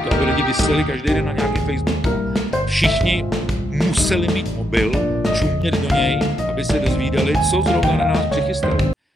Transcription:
0.00 0.88 A#3 medium
0.00 0.88 D#4 medium
0.00 0.92 G4 loud
0.11 0.33 D#2 loud
0.11 0.33 D#3 loud
0.11 0.33 D#4 loud
0.11 0.33 G4 loud
0.11 0.33 A#4 loud
0.11 kick loud
0.11 snare loud
0.59 0.81 D#2 loud
0.59 0.81 D#4 loud
0.59 0.81 G4 loud
0.59 kick loud
0.59 snare loud
0.59 crash medium
1.07 1.35 G#1 medium
1.07 2.00 G#3 medium
1.07 2.00 C4 soft
1.07 2.01 D#4 medium
1.07 1.41 G4 medium
1.07 kick loud
1.07 closed hi-hat medium
1.38 1.54 A#1 medium
1.38 2.07 G#4 medium
1.38 snare loud
1.38 closed hi-hat medium
1.56 1.97 D#2 medium
1.56 kick medium
1.56 closed hi-hat medium
1.87 snare loud
1.87 closed hi-hat medium
2.04 2.45 C2 medium
2.04 2.41 G3 soft
2.04 2.41 A#3 soft
2.04 2.41 E4 medium
2.04 2.54 A#4 medium
2.04 kick loud
2.04 closed hi-hat medium
2.36 snare loud
2.36 closed hi-hat medium
2.53 2.94 G1 medium
2.53 2.60 C5 medium
2.53 closed hi-hat medium
2.84 3.00 E5 medium
2.84 kick medium
2.84 snare loud
2.84 closed hi-hat medium
3.01 3.28 G#1 loud
3.01 3.94 G#3 medium
3.01 3.94 C4 soft
3.01 3.94 F4 medium
3.01 kick loud
3.01 closed hi-hat medium
3.32 3.49 A#1 medium
3.32 snare loud
3.32 closed hi-hat medium
3.49 3.90 C2 medium
3.49 kick medium
3.49 closed hi-hat medium
3.80 snare loud
3.80 closed hi-hat medium
3.97 4.38 F1 medium
3.97 4.73 G3 medium
3.97 4.74 A3 soft
3.97 4.74 D#4 medium
3.97 kick loud
3.97 closed hi-hat loud
4.28 snare loud
4.28 closed hi-hat medium
4.46 4.87 A1 medium
4.46 closed hi-hat medium
4.77 kick medium
4.77 snare loud
4.77 closed hi-hat medium
4.93 5.21 A#1 loud
4.93 5.30 F3 medium
4.93 5.30 A#3 soft
4.93 5.31 D4 medium
4.93 5.24 D5 medium
4.93 kick loud
4.93 closed hi-hat medium
5.25 5.40 G#1 medium
5.25 5.92 D#5 loud
5.25 snare loud
5.25 closed hi-hat medium
5.42 5.83 F2 medium
5.42 kick medium
5.42 closed hi-hat medium
5.73 snare loud
5.73 closed hi-hat medium
5.90 6.31 D2 medium
5.90 6.19 F3 soft
5.90 6.19 A#3 soft
5.90 6.19 D4 medium
5.90 6.36 F5 loud
5.90 kick loud
5.90 closed hi-hat loud
6.21 snare loud
6.21 closed hi-hat medium
6.38 6.65 A#1 medium
6.38 6.71 D#5 medium
6.38 closed hi-hat medium
6.69 6.84 C2 medium
6.69 6.86 D5 medium
6.69 kick medium
6.69 snare loud
6.69 closed hi-hat medium
6.86 7.14 D#2 loud
6.86 7.62 D#3 medium
6.86 7.62 G#3 soft
6.86 7.63 C4 medium
6.86 kick loud
6.86 closed hi-hat medium
7.17 7.32 F2 medium
7.17 snare loud
7.17 closed hi-hat medium
7.35 7.76 D#2 medium
7.35 7.68 G#5 medium
7.35 kick medium
7.35 closed hi-hat medium
7.66 7.82 F5 medium
7.66 snare loud
7.66 closed hi-hat medium
7.83 8.24 D#2 medium
7.83 8.19 D#3 medium
7.83 8.20 G3 medium
7.83 8.20 A#3 medium
7.83 8.00 G5 loud
7.83 kick loud
7.83 closed hi-hat loud
8.00 8.16 F5 medium
8.15 8.32 D#5 medium
8.15 snare loud
8.15 closed hi-hat medium
8.31 8.58 C#2 medium
8.31 8.61 C#5 medium
8.31 snare medium
8.63 8.77 D#2 medium
8.63 8.93 C5 medium
8.63 mid tom medium
8.71 floor tom medium
8.78 8.93 G#1 loud
8.78 8.93 D#3 medium
8.78 8.93 G#3 medium
8.78 8.93 C4 medium
8.78 kick loud
8.78 closed hi-hat medium

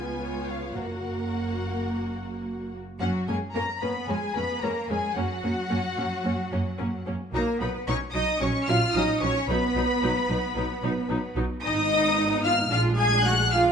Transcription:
0.00 0.75 C#2 soft
0.00 0.75 C#2 medium
0.00 0.74 B3 medium
0.00 0.74 F4 soft
0.00 0.21 B4 soft
0.00 0.48 G#5 medium
0.21 0.76 C#5 soft
0.49 0.77 F5 medium
0.76 2.80 F#1 medium
0.76 2.80 F#2 soft
0.76 2.80 A#3 medium
0.76 2.80 F#4 soft
0.76 2.73 A#4 soft
0.76 2.73 F#5 medium
3.00 3.08 F#2 medium
3.00 3.26 F#3 medium
3.00 3.09 A#3 medium
3.00 3.09 C#4 medium
3.00 3.26 F#4 medium
3.00 3.09 F#5 medium
3.27 3.35 F#2 medium
3.27 3.36 G#3 medium
3.27 3.36 A#3 medium
3.27 3.36 C#4 medium
3.27 3.37 G#4 medium
3.27 3.36 G#5 medium
3.55 3.63 F#2 medium
3.55 3.63 A#3 medium
3.55 3.63 C#4 medium
3.55 3.63 A#4 medium
3.55 3.82 A#5 medium
3.82 3.90 F#2 medium
3.82 3.90 A#3 soft
3.82 4.09 B3 medium
3.82 3.90 C#4 medium
3.82 3.90 B4 medium
3.82 4.09 B5 medium
4.08 4.16 F2 medium
4.08 4.17 G#3 medium
4.08 4.36 G#3 medium
4.08 4.17 C#4 medium
4.08 4.35 G#4 medium
4.08 4.36 G#5 medium
4.35 4.43 F2 medium
4.35 4.44 G#3 medium
4.35 4.63 B3 medium
4.35 4.44 C#4 medium
4.35 4.63 B4 medium
4.35 4.63 B5 loud
4.62 4.70 F2 medium
4.62 4.71 G#3 medium
4.62 4.90 A#3 medium
4.62 4.71 C#4 medium
4.62 4.90 A#4 medium
4.62 4.90 A#5 medium
4.89 4.97 F2 medium
4.89 5.17 G#3 medium
4.89 4.98 G#3 medium
4.89 4.98 C#4 medium
4.89 5.17 G#4 medium
4.89 5.16 G#5 loud
5.16 5.24 F#2 medium
5.16 7.03 F#3 medium
5.16 5.25 A#3 medium
5.16 5.25 C#4 medium
5.16 7.07 F#4 medium
5.16 7.07 F#5 loud
5.43 5.51 F#2 medium
5.43 5.52 A#3 medium
5.43 5.52 C#4 medium
5.70 5.78 F#2 medium
5.70 5.78 A#3 medium
5.70 5.78 C#4 medium
5.97 6.06 F#2 medium
5.97 6.05 A#3 medium
5.97 6.05 C#4 medium
6.24 6.33 F#2 medium
6.24 6.32 A#3 medium
6.24 6.33 C#4 medium
6.52 6.60 F#2 medium
6.52 6.60 A#3 medium
6.52 6.60 C#4 medium
6.79 6.88 F#2 medium
6.79 6.87 A#3 medium
6.79 6.87 C#4 medium
7.07 7.15 F#2 medium
7.07 7.15 A#3 medium
7.07 7.15 C#4 medium
7.34 7.42 B1 medium
7.34 7.42 F#3 medium
7.34 7.59 A#3 medium
7.34 7.42 D#4 medium
7.34 7.59 A#4 medium
7.34 7.42 A#5 loud
7.61 7.69 B1 medium
7.61 7.69 F#3 medium
7.61 7.88 B3 medium
7.61 7.69 D#4 medium
7.61 7.87 B4 medium
7.61 7.69 B5 medium
7.87 7.96 B1 medium
7.87 7.96 F#3 medium
7.87 7.96 C#4 medium
7.87 7.96 D#4 medium
7.87 7.95 C#5 loud
7.87 7.96 C#6 loud
8.14 8.23 B1 medium
8.14 8.23 F#3 medium
8.14 8.22 D#4 medium
8.14 8.41 D#4 medium
8.14 8.41 D#5 medium
8.14 8.41 D#6 loud
8.41 8.50 A#1 medium
8.41 8.49 F#3 medium
8.41 8.49 C#4 medium
8.41 8.68 C#4 medium
8.41 8.49 C#5 medium
8.41 8.68 C#6 loud
8.69 8.77 A#1 medium
8.69 8.77 F#3 medium
8.69 8.77 C#4 medium
8.69 8.96 F4 medium
8.69 8.77 F5 medium
8.69 8.96 F6 loud
8.95 9.03 A#1 medium
8.95 9.04 F#3 medium
8.95 9.04 C#4 medium
8.95 9.23 D#4 medium
8.95 9.22 D#5 medium
8.95 9.23 D#6 loud
9.21 9.30 A#1 medium
9.21 9.30 F#3 medium
9.21 9.49 C#4 medium
9.21 9.30 C#4 medium
9.21 9.48 C#5 medium
9.21 9.49 C#6 loud
9.48 9.57 B1 medium
9.48 9.57 F#3 medium
9.48 11.33 B3 medium
9.48 9.57 D#4 medium
9.48 11.33 B4 medium
9.48 11.33 B5 loud
9.76 9.84 B1 medium
9.76 9.84 F#3 medium
9.76 9.84 D#4 medium
10.02 10.11 B1 medium
10.02 10.11 F#3 medium
10.02 10.10 D#4 medium
10.29 10.37 B1 medium
10.29 10.37 F#3 medium
10.29 10.37 D#4 medium
10.56 10.64 B1 medium
10.56 10.64 F#3 medium
10.56 10.64 D#4 medium
10.83 10.91 B1 medium
10.83 10.91 F#3 medium
10.83 10.91 D#4 medium
11.09 11.18 B1 medium
11.09 11.17 F#3 medium
11.09 11.17 D#4 medium
11.36 11.45 B1 medium
11.36 11.44 F#3 medium
11.36 11.44 D#4 medium
11.63 12.68 G#1 medium
11.63 12.68 B3 medium
11.63 12.68 D#4 medium
11.63 12.41 D#4 loud
11.63 12.41 D#5 loud
11.63 12.41 D#6 loud
12.44 12.53 F4 medium
12.44 12.52 F5 loud
12.44 12.71 F6 loud
12.71 13.71 A#1 medium
12.71 13.71 G#3 medium
12.71 13.71 D4 medium
12.71 12.98 F4 medium
12.71 12.79 F5 medium
12.71 12.80 F6 loud
12.99 13.25 G#4 medium
12.99 13.25 G#5 medium
12.99 13.25 G#6 loud
13.24 13.34 F#4 loud
13.24 13.52 F#5 medium
13.24 13.52 F#6 loud
13.51 13.71 F4 medium
13.51 13.71 F5 loud
13.51 13.59 F6 loud

